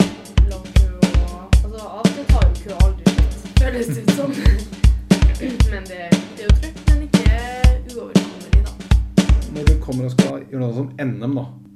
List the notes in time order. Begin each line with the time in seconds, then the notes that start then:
0.00 snare, closed hi-hat
0.25 closed hi-hat
0.38 kick
0.51 closed hi-hat
0.64 snare
0.76 kick, closed hi-hat
1.02 snare, closed hi-hat
1.14 kick
1.28 closed hi-hat
1.53 kick, closed hi-hat
1.78 closed hi-hat
2.04 snare, closed hi-hat
2.29 kick, snare, closed hi-hat
2.42 kick
2.55 closed hi-hat
2.68 snare
2.80 kick, closed hi-hat
3.06 snare, closed hi-hat
3.18 kick
3.31 closed hi-hat
3.45 snare
3.57 kick, closed hi-hat
3.82 closed hi-hat
4.08 snare, closed hi-hat
4.33 snare, closed hi-hat
4.46 kick
4.59 closed hi-hat
4.72 snare
4.84 kick, closed hi-hat
5.10 snare, closed hi-hat
5.22 kick
5.35 closed hi-hat
5.48 snare
5.60 kick, closed hi-hat
5.86 closed hi-hat
6.12 snare, closed hi-hat
6.37 closed hi-hat
6.49 kick
6.63 closed hi-hat
6.76 snare
6.87 kick, closed hi-hat
7.13 snare, closed hi-hat
7.26 kick
7.38 open hi-hat
7.64 kick, closed hi-hat
7.89 closed hi-hat
8.15 snare, closed hi-hat
8.41 closed hi-hat
8.53 kick
8.66 closed hi-hat
8.80 snare
8.91 kick, closed hi-hat
9.17 snare, closed hi-hat
9.29 kick
9.42 closed hi-hat
9.55 snare
9.67 kick, closed hi-hat
9.92 closed hi-hat
10.18 snare, closed hi-hat